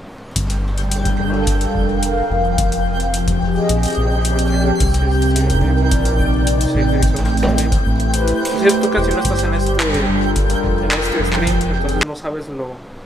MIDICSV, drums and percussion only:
0, 0, Header, 1, 2, 480
1, 0, Start_track
1, 0, Key_signature, -2, "minor"
1, 0, Tempo, 555556
1, 310, Time_signature, 4, 2, 24, 8
1, 10395, End_track
2, 0, Start_track
2, 0, Title_t, "Drums"
2, 311, Note_on_c, 9, 36, 111
2, 311, Note_on_c, 9, 42, 77
2, 397, Note_off_c, 9, 36, 0
2, 397, Note_off_c, 9, 42, 0
2, 431, Note_on_c, 9, 42, 51
2, 517, Note_off_c, 9, 42, 0
2, 670, Note_on_c, 9, 42, 35
2, 757, Note_off_c, 9, 42, 0
2, 790, Note_on_c, 9, 42, 76
2, 877, Note_off_c, 9, 42, 0
2, 911, Note_on_c, 9, 36, 100
2, 911, Note_on_c, 9, 42, 51
2, 997, Note_off_c, 9, 36, 0
2, 997, Note_off_c, 9, 42, 0
2, 1270, Note_on_c, 9, 42, 76
2, 1271, Note_on_c, 9, 36, 94
2, 1357, Note_off_c, 9, 36, 0
2, 1357, Note_off_c, 9, 42, 0
2, 1391, Note_on_c, 9, 42, 50
2, 1477, Note_off_c, 9, 42, 0
2, 1511, Note_on_c, 9, 36, 77
2, 1597, Note_off_c, 9, 36, 0
2, 1751, Note_on_c, 9, 42, 73
2, 1837, Note_off_c, 9, 42, 0
2, 2231, Note_on_c, 9, 36, 114
2, 2231, Note_on_c, 9, 42, 76
2, 2317, Note_off_c, 9, 36, 0
2, 2317, Note_off_c, 9, 42, 0
2, 2351, Note_on_c, 9, 42, 53
2, 2438, Note_off_c, 9, 42, 0
2, 2591, Note_on_c, 9, 42, 38
2, 2678, Note_off_c, 9, 42, 0
2, 2711, Note_on_c, 9, 42, 75
2, 2797, Note_off_c, 9, 42, 0
2, 2831, Note_on_c, 9, 36, 94
2, 2831, Note_on_c, 9, 42, 51
2, 2851, Note_off_c, 9, 36, 0
2, 2851, Note_on_c, 9, 36, 79
2, 2871, Note_off_c, 9, 36, 0
2, 2871, Note_on_c, 9, 36, 64
2, 2891, Note_off_c, 9, 36, 0
2, 2891, Note_on_c, 9, 36, 53
2, 2917, Note_off_c, 9, 42, 0
2, 2978, Note_off_c, 9, 36, 0
2, 3191, Note_on_c, 9, 42, 80
2, 3277, Note_off_c, 9, 42, 0
2, 3311, Note_on_c, 9, 42, 50
2, 3330, Note_off_c, 9, 42, 0
2, 3330, Note_on_c, 9, 42, 41
2, 3351, Note_off_c, 9, 42, 0
2, 3351, Note_on_c, 9, 42, 33
2, 3371, Note_off_c, 9, 42, 0
2, 3371, Note_on_c, 9, 42, 27
2, 3392, Note_off_c, 9, 42, 0
2, 3392, Note_on_c, 9, 42, 22
2, 3412, Note_off_c, 9, 42, 0
2, 3412, Note_on_c, 9, 42, 18
2, 3498, Note_off_c, 9, 42, 0
2, 3670, Note_on_c, 9, 42, 76
2, 3757, Note_off_c, 9, 42, 0
2, 3790, Note_on_c, 9, 42, 51
2, 3877, Note_off_c, 9, 42, 0
2, 4150, Note_on_c, 9, 42, 74
2, 4151, Note_on_c, 9, 36, 119
2, 4236, Note_off_c, 9, 42, 0
2, 4237, Note_off_c, 9, 36, 0
2, 4270, Note_on_c, 9, 42, 53
2, 4357, Note_off_c, 9, 42, 0
2, 4511, Note_on_c, 9, 42, 35
2, 4597, Note_off_c, 9, 42, 0
2, 4630, Note_on_c, 9, 42, 76
2, 4716, Note_off_c, 9, 42, 0
2, 4750, Note_on_c, 9, 42, 49
2, 4751, Note_on_c, 9, 36, 46
2, 4771, Note_off_c, 9, 36, 0
2, 4771, Note_on_c, 9, 36, 56
2, 4791, Note_off_c, 9, 36, 0
2, 4791, Note_on_c, 9, 36, 62
2, 4811, Note_off_c, 9, 36, 0
2, 4811, Note_on_c, 9, 36, 70
2, 4831, Note_off_c, 9, 36, 0
2, 4831, Note_on_c, 9, 36, 79
2, 4836, Note_off_c, 9, 42, 0
2, 4851, Note_off_c, 9, 36, 0
2, 4851, Note_on_c, 9, 36, 90
2, 4937, Note_off_c, 9, 36, 0
2, 5110, Note_on_c, 9, 42, 77
2, 5111, Note_on_c, 9, 36, 98
2, 5196, Note_off_c, 9, 42, 0
2, 5198, Note_off_c, 9, 36, 0
2, 5230, Note_on_c, 9, 42, 51
2, 5317, Note_off_c, 9, 42, 0
2, 5351, Note_on_c, 9, 36, 82
2, 5437, Note_off_c, 9, 36, 0
2, 5589, Note_on_c, 9, 42, 72
2, 5676, Note_off_c, 9, 42, 0
2, 5709, Note_on_c, 9, 42, 52
2, 5795, Note_off_c, 9, 42, 0
2, 6069, Note_on_c, 9, 42, 71
2, 6071, Note_on_c, 9, 36, 114
2, 6156, Note_off_c, 9, 42, 0
2, 6157, Note_off_c, 9, 36, 0
2, 6190, Note_on_c, 9, 42, 49
2, 6276, Note_off_c, 9, 42, 0
2, 6371, Note_on_c, 9, 42, 34
2, 6457, Note_off_c, 9, 42, 0
2, 6550, Note_on_c, 9, 42, 72
2, 6637, Note_off_c, 9, 42, 0
2, 6671, Note_on_c, 9, 36, 100
2, 6671, Note_on_c, 9, 42, 49
2, 6757, Note_off_c, 9, 36, 0
2, 6757, Note_off_c, 9, 42, 0
2, 6910, Note_on_c, 9, 42, 34
2, 6996, Note_off_c, 9, 42, 0
2, 7030, Note_on_c, 9, 42, 74
2, 7116, Note_off_c, 9, 42, 0
2, 7150, Note_on_c, 9, 42, 49
2, 7237, Note_off_c, 9, 42, 0
2, 7511, Note_on_c, 9, 42, 71
2, 7597, Note_off_c, 9, 42, 0
2, 7631, Note_on_c, 9, 42, 49
2, 7717, Note_off_c, 9, 42, 0
2, 7871, Note_on_c, 9, 42, 35
2, 7957, Note_off_c, 9, 42, 0
2, 7991, Note_on_c, 9, 36, 116
2, 7991, Note_on_c, 9, 42, 71
2, 8077, Note_off_c, 9, 42, 0
2, 8078, Note_off_c, 9, 36, 0
2, 8111, Note_on_c, 9, 42, 48
2, 8197, Note_off_c, 9, 42, 0
2, 8350, Note_on_c, 9, 42, 33
2, 8437, Note_off_c, 9, 42, 0
2, 8470, Note_on_c, 9, 39, 112
2, 8470, Note_on_c, 9, 42, 72
2, 8557, Note_off_c, 9, 39, 0
2, 8557, Note_off_c, 9, 42, 0
2, 8591, Note_on_c, 9, 36, 99
2, 8591, Note_on_c, 9, 42, 47
2, 8677, Note_off_c, 9, 42, 0
2, 8678, Note_off_c, 9, 36, 0
2, 8950, Note_on_c, 9, 42, 70
2, 8952, Note_on_c, 9, 36, 96
2, 9036, Note_off_c, 9, 42, 0
2, 9038, Note_off_c, 9, 36, 0
2, 9070, Note_on_c, 9, 42, 48
2, 9157, Note_off_c, 9, 42, 0
2, 9192, Note_on_c, 9, 36, 77
2, 9278, Note_off_c, 9, 36, 0
2, 9430, Note_on_c, 9, 39, 111
2, 9430, Note_on_c, 9, 42, 67
2, 9517, Note_off_c, 9, 39, 0
2, 9517, Note_off_c, 9, 42, 0
2, 9550, Note_on_c, 9, 42, 48
2, 9637, Note_off_c, 9, 42, 0
2, 9790, Note_on_c, 9, 39, 60
2, 9876, Note_off_c, 9, 39, 0
2, 9910, Note_on_c, 9, 42, 68
2, 9911, Note_on_c, 9, 36, 109
2, 9997, Note_off_c, 9, 42, 0
2, 9998, Note_off_c, 9, 36, 0
2, 10030, Note_on_c, 9, 42, 47
2, 10117, Note_off_c, 9, 42, 0
2, 10270, Note_on_c, 9, 42, 33
2, 10357, Note_off_c, 9, 42, 0
2, 10395, End_track
0, 0, End_of_file